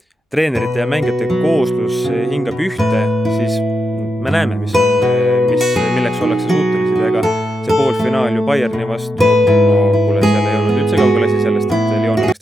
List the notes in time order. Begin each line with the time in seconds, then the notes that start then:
0.55 B2 B4
1.02 F#4
1.30 F#3
2.04 C#3
2.51 B2
2.78 A2 B4
3.25 E4
4.27 G#2
4.73 A2 B4
5.02 B2 F#4
5.48 D#4
5.61 F#4
5.75 F#3 G#4
6.21 D#4
6.49 F#3 F#4
6.95 D#4
7.23 A2 A4
7.69 A4
7.99 A3
8.73 B2
9.18 A2 B4
9.47 G#2 E4
9.93 E4
10.21 G#3 G#4
10.69 B3
10.97 G#3 F#4
11.70 A2 E4
12.17 F#4
12.23 G#4
12.28 F#4